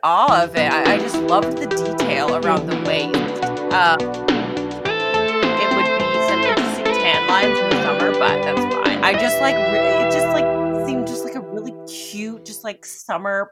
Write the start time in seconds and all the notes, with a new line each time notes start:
0.28 E1 E3 E4 G4 B4, kick, closed hi-hat
0.43 closed hi-hat
0.57 B1 B3, closed hi-hat
0.71 closed hi-hat
0.85 E1 E3, snare, closed hi-hat
1.00 closed hi-hat
1.14 E1 E4, closed hi-hat
1.28 closed hi-hat
1.42 E1 E3, kick, closed hi-hat
1.57 E1, closed hi-hat
1.71 E1 G4, closed hi-hat
1.85 closed hi-hat
2.00 E1 E3, snare, closed hi-hat
2.28 E1 B3, closed hi-hat
2.43 closed hi-hat
2.57 B1 D3 D4 F#4 B4, kick, closed hi-hat
2.71 snare, closed hi-hat
2.85 F#1 D4, closed hi-hat
3.00 closed hi-hat
3.14 B1 D3, snare, closed hi-hat
3.28 closed hi-hat
3.42 B1 F#4, closed hi-hat
3.57 closed hi-hat
3.71 B1 D3, kick, closed hi-hat
3.85 B1, closed hi-hat
4.00 B1 B3, kick, closed hi-hat
4.14 closed hi-hat
4.28 B1 D3, snare, closed hi-hat
4.57 B1 D4, closed hi-hat
4.71 closed hi-hat
4.85 A1 E3 A3 A4 C5 E5, kick, closed hi-hat
5.00 closed hi-hat
5.14 E2 A4, closed hi-hat
5.28 closed hi-hat
5.42 A1 E3 C5, snare, closed hi-hat
5.57 closed hi-hat
5.71 A1 C4, closed hi-hat
5.86 closed hi-hat
6.00 A1 E3 C5, kick, closed hi-hat
6.14 A1, closed hi-hat
6.28 A1 E4, closed hi-hat
6.43 closed hi-hat
6.57 A1 E3, snare, closed hi-hat
6.85 A1 A4 B4, closed hi-hat
7.00 closed hi-hat
7.14 G1 D3 G3 G4 B4 D5, kick, closed hi-hat
7.29 snare, closed hi-hat
7.43 D2 B3, closed hi-hat
7.57 closed hi-hat
7.71 G1 D3, snare, closed hi-hat
7.86 closed hi-hat
8.00 G1 D4, closed hi-hat
8.14 closed hi-hat
8.28 G1 D3, kick, closed hi-hat
8.43 G1, closed hi-hat
8.57 G2 B3, kick, closed hi-hat
8.71 closed hi-hat
8.85 G1 D4, snare, closed hi-hat
9.14 E1 E3 E4 G4 B4 E5, kick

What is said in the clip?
awe of it i, I just loved the detail around Mhm. the waist. Um it would be some interesting tan lines in the summer but that's fine. I just like re- it just like seemed just like a really cute just like summer